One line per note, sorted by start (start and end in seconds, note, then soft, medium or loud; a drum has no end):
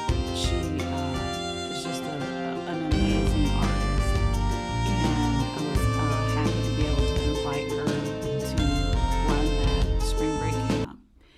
0.00 0.12 A#4 medium
0.09 1.11 F2 loud
0.09 0.62 F3 medium
0.09 0.62 C4 medium
0.09 0.61 F4 medium
0.09 0.60 G4 medium
0.09 0.44 C5 medium
0.09 kick loud
0.09 shaker medium
0.27 cross-stick soft
0.27 shaker soft
0.44 0.61 D#5 medium
0.44 0.61 F5 medium
0.44 kick medium
0.61 0.77 C4 soft
0.61 0.78 F4 medium
0.61 0.78 G4 medium
0.61 shaker medium
0.78 1.13 F3 medium
0.78 1.14 C4 medium
0.78 1.15 F4 medium
0.78 1.15 G4 medium
0.78 2.53 F5 loud
0.78 cross-stick loud
0.78 shaker medium
0.97 shaker soft
1.14 1.49 F2 medium
1.14 1.84 F3 medium
1.14 1.84 C4 medium
1.14 1.86 F4 medium
1.14 1.86 G4 medium
1.14 1.64 D5 medium
1.14 shaker soft
1.33 shaker medium
1.84 2.03 F3 medium
1.84 2.03 C4 medium
1.84 2.02 F4 medium
1.84 2.01 G4 medium
1.84 2.02 C5 medium
2.02 2.19 C4 soft
2.02 2.20 F4 soft
2.02 2.20 G4 medium
2.20 2.54 F3 medium
2.20 2.55 C4 medium
2.20 2.56 F4 medium
2.20 2.56 G4 loud
2.55 2.73 F3 medium
2.55 2.74 C4 medium
2.55 2.73 F4 medium
2.55 2.72 G4 medium
2.73 2.92 C4 soft
2.73 2.92 F4 soft
2.73 2.91 G4 medium
2.91 4.47 G1 loud
2.91 3.27 G2 medium
2.91 3.27 D3 medium
2.91 3.25 F3 medium
2.91 3.26 A#3 medium
2.91 3.27 D4 medium
2.91 3.28 G4 medium
2.91 3.25 C5 loud
2.91 3.31 G5 loud
2.91 kick loud
2.91 crash medium
3.09 snare soft
3.09 shaker medium
3.26 3.62 F3 medium
3.26 3.62 A#3 medium
3.26 3.62 D4 medium
3.26 3.63 G4 medium
3.26 3.65 C5 medium
3.26 kick medium
3.26 shaker medium
3.44 3.62 A#4 medium
3.44 shaker medium
3.62 3.98 G2 medium
3.62 3.98 D3 medium
3.62 3.96 F3 medium
3.62 3.97 A#3 medium
3.62 3.98 D4 medium
3.62 3.99 G4 medium
3.62 3.96 C5 medium
3.62 3.98 D5 medium
3.62 snare loud
3.62 shaker medium
3.80 shaker soft
3.98 4.15 F3 medium
3.98 4.16 A#3 medium
3.98 4.15 D4 medium
3.98 4.14 G4 medium
3.98 4.15 D5 medium
3.98 4.37 D5 loud
3.98 kick medium
4.15 4.52 F3 soft
4.15 4.51 A#3 soft
4.15 4.50 D4 soft
4.15 4.49 G4 medium
4.15 kick medium
4.15 shaker medium
4.34 5.43 A#4 loud
4.34 shaker medium
4.50 4.87 F3 soft
4.50 4.86 A#3 soft
4.50 4.85 D4 soft
4.50 4.85 G4 soft
4.50 shaker medium
4.69 5.36 A#1 medium
4.86 5.03 F3 soft
4.86 5.04 A#3 soft
4.86 5.04 D4 medium
4.86 5.04 G4 medium
4.86 shaker medium
5.04 5.39 G2 medium
5.04 5.40 D3 medium
5.04 5.38 F3 medium
5.04 5.39 A#3 medium
5.04 5.40 D4 medium
5.04 5.40 G4 medium
5.04 snare loud
5.04 shaker medium
5.23 shaker soft
5.39 5.57 F3 medium
5.39 5.57 A#3 medium
5.39 5.57 D4 medium
5.39 5.55 G4 medium
5.39 5.75 C5 medium
5.39 shaker soft
5.56 5.75 F3 soft
5.56 5.75 A#3 soft
5.56 5.75 D4 soft
5.56 5.74 G4 medium
5.56 shaker soft
5.75 6.77 A1 loud
5.75 6.09 A3 medium
5.75 6.10 C4 medium
5.75 6.11 D#4 medium
5.75 6.11 A4 medium
5.75 6.49 D5 loud
5.75 kick loud
5.75 shaker medium
5.93 shaker medium
6.10 6.44 A3 medium
6.10 6.45 C4 medium
6.10 6.46 D#4 medium
6.10 6.46 A4 medium
6.10 6.27 D#5 medium
6.10 shaker medium
6.29 shaker medium
6.45 6.80 A3 medium
6.45 6.81 C4 medium
6.45 6.82 D#4 medium
6.45 6.82 A4 medium
6.45 8.23 C5 loud
6.45 snare loud
6.45 shaker medium
6.63 shaker soft
6.80 8.19 A1 medium
6.80 6.99 A3 medium
6.80 6.99 C4 medium
6.80 6.99 D#4 medium
6.80 6.98 A4 medium
6.80 7.31 D5 medium
6.80 kick medium
6.99 7.36 C4 soft
6.99 7.35 D#4 soft
6.99 7.34 A4 medium
6.99 kick medium
6.99 shaker medium
7.16 kick medium
7.16 shaker medium
7.35 7.71 C4 medium
7.35 7.71 D#4 medium
7.35 7.69 A4 medium
7.35 shaker medium
7.52 7.69 C5 medium
7.52 shaker soft
7.69 7.87 C4 soft
7.69 7.88 D#4 medium
7.69 7.87 A4 medium
7.69 shaker medium
7.87 8.22 A3 medium
7.87 8.23 C4 loud
7.87 8.23 D#4 loud
7.87 8.24 A4 loud
7.87 snare loud
7.87 shaker medium
8.05 shaker soft
8.22 8.55 C2 medium
8.22 8.41 A3 medium
8.22 8.41 C4 medium
8.22 8.41 D#4 medium
8.22 8.39 A4 medium
8.22 shaker soft
8.40 8.58 C4 soft
8.40 8.59 D#4 medium
8.40 8.58 A4 medium
8.40 shaker soft
8.58 10.13 F1 loud
8.58 8.93 F3 medium
8.58 8.94 C4 medium
8.58 8.95 D#4 medium
8.58 8.95 A4 medium
8.58 8.92 C5 medium
8.58 8.96 F5 loud
8.58 kick loud
8.58 shaker medium
8.75 shaker soft
8.93 9.28 F3 medium
8.93 9.29 C4 medium
8.93 9.29 D#4 medium
8.93 9.33 A#4 medium
8.93 kick medium
9.11 9.28 A4 medium
9.11 shaker medium
9.28 9.63 F3 medium
9.28 9.64 C4 medium
9.28 9.65 D#4 medium
9.28 9.65 A4 medium
9.28 9.64 C5 medium
9.28 9.65 C5 loud
9.28 snare loud
9.28 shaker medium
9.46 shaker soft
9.64 9.82 F3 medium
9.64 9.82 C4 medium
9.64 9.82 D#4 medium
9.64 9.80 A4 medium
9.64 9.82 C5 medium
9.64 9.81 D5 medium
9.64 kick medium
9.82 10.18 C4 soft
9.82 10.18 D#4 soft
9.82 10.16 A4 medium
9.82 kick loud
9.82 shaker medium
10.00 10.85 A4 medium
10.00 shaker medium
10.17 10.53 C4 soft
10.17 10.52 D#4 soft
10.17 10.51 A4 medium
10.17 shaker medium
10.36 10.85 A1 medium
10.52 10.70 C4 soft
10.52 10.71 D#4 soft
10.52 10.70 A4 medium
10.52 shaker medium
10.70 10.85 F3 medium
10.70 10.85 C4 medium
10.70 10.85 D#4 medium
10.70 10.85 A4 medium
10.70 snare loud
10.70 shaker medium